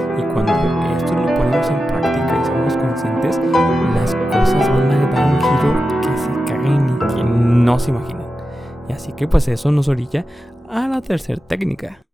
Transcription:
Already playing: E2 B2 G3 B3 E4 G4 B4 E5 F#5
0.10 G4
0.22 E4
0.37 G3
0.47 E2 G#4 E5 G#5
0.63 B2
0.76 E3
0.90 B3
1.03 D4
1.16 B3
1.27 E3 D4 D5
1.41 B2
1.53 E3 E4 B4 E5
1.67 B3
1.80 D4
1.91 E3
2.03 E2 G4 E5 G5
2.17 C3
2.28 E3 A4 E5 A5
2.42 C4
2.55 E4
2.67 C4
2.79 E4
2.92 C4
3.05 E4
3.16 C4
3.30 E4
3.43 E3
3.54 E2 B4 G5 B5
3.69 B2
3.81 G3
3.95 B3
4.08 E4
4.20 B3
4.32 G3 F#4 F#5
4.47 B2
4.59 G3 G4 E5 G5
4.76 B3
4.89 E4
5.03 G3
5.16 E2 A4 F#5 A5
5.32 B2
5.43 F#3 B4 F#5 B5
5.60 A3
5.74 D#4
5.89 F#4
6.04 D#4
6.19 A3
6.35 D#4
6.52 F#4
6.69 D#4
6.87 F#3
7.00 E1 B1 E3 G#3 B3 E4 E6

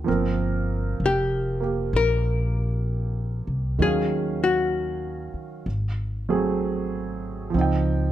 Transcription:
0.04 G1 F3 A#3 C4
0.08 A#4
1.00 F1
1.06 G4
1.60 A#3 G4
1.93 A#1 A#4
3.47 C2
3.79 D#2 D#3 F#3 C#4 G#4
3.84 F5
4.44 F#4
5.34 muted upright bass stroke
5.66 G#1
6.29 F#3 A3 C4 G#4
7.50 F3
7.54 C#2 C4 D#4
7.61 G5

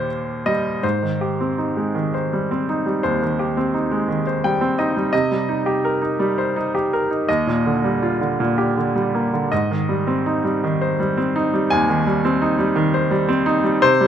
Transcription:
Already playing: D#2 A#2 D#3 G4 A#4 C5 C#5
0.46 G3 D#5
0.83 G#2 C5
1.02 D#3
1.21 G4
1.41 C4
1.58 D#4
1.77 G#3
1.95 D#3
2.14 C5
2.33 G3
2.51 C4
2.69 D#4
2.86 G3
3.03 D#2 C5
3.23 D#3
3.39 G4
3.57 C4
3.74 D#4
3.92 G#3
4.09 D#3
4.27 C5
4.44 G3 G5
4.61 C4
4.79 D#4 D#5
4.96 G3
5.13 C3 D#5
5.32 G3
5.49 D#4
5.66 G4
5.85 A#4
6.02 D#4
6.19 G3
6.38 C5
6.56 D#4
6.75 G4
6.93 A#4
7.11 D#4
7.29 D#2 D#5
7.47 A#2
7.66 D3
7.84 G3
8.03 F4
8.21 D3
8.40 A#2
8.58 G4
8.77 D3
8.95 G3
9.15 A#3
9.33 D3
9.52 G#2 D#5
9.71 D#3
9.89 G3
10.07 C4
10.26 D#4
10.44 G3
10.64 D#3
10.81 C5
11.00 G3
11.17 C4
11.36 D#4
11.53 G3
11.70 D#2 G#5
11.89 D#3
12.07 G3
12.25 C4
12.42 D#4
12.59 G3
12.76 D#3
12.94 C5
13.11 G3
13.29 C4
13.46 D#4
13.64 G3
13.82 C3 C5
14.01 G3

